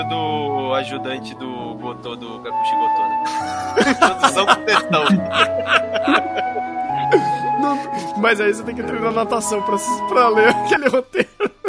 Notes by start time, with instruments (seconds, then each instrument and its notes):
Already playing: grand piano A2 A3 E4 F#4 D5, flute F#5
0.03 grand piano F#4
0.26 grand piano A3
0.48 grand piano F#4
0.70 grand piano D5
0.92 grand piano E4
1.14 grand piano A3
1.36 grand piano E4
1.58 grand piano B1
1.81 grand piano F#4
2.04 grand piano B3
2.26 grand piano F#4
2.49 grand piano C#5, flute A5
2.72 grand piano D#4
2.94 grand piano B3
3.17 grand piano D#4
3.39 grand piano F#2, flute F#5
3.63 grand piano F#4
3.85 grand piano B3
4.08 grand piano F#4
4.29 grand piano C#5, flute D#5
4.52 grand piano D#4
4.74 grand piano B3
4.95 grand piano D#4
5.16 grand piano F#2, flute E5
5.38 grand piano A4
5.60 grand piano B3
5.83 grand piano A4
6.03 grand piano C#5, flute F#5
6.26 grand piano E4
6.45 grand piano B3
6.67 grand piano E4
6.88 grand piano C#3, flute G#5
7.10 grand piano A4
7.31 grand piano B3
7.53 grand piano A4
7.76 grand piano C#5
7.98 grand piano E4
8.20 grand piano B3
8.41 grand piano E4
8.62 grand piano E2
8.83 grand piano G#4
9.05 grand piano G#3
9.25 grand piano G#4
9.45 grand piano D#5, flute B5
9.68 grand piano E4
9.90 grand piano G#3
10.12 grand piano E4
10.34 grand piano B2, flute G#5
10.56 grand piano G#4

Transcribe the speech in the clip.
o do ajudante do Gotô, do Kakushi Gotô, né? Introdução com textão. Não, mas aí você tem que treinar natação pra, pra ler aquele roteiro.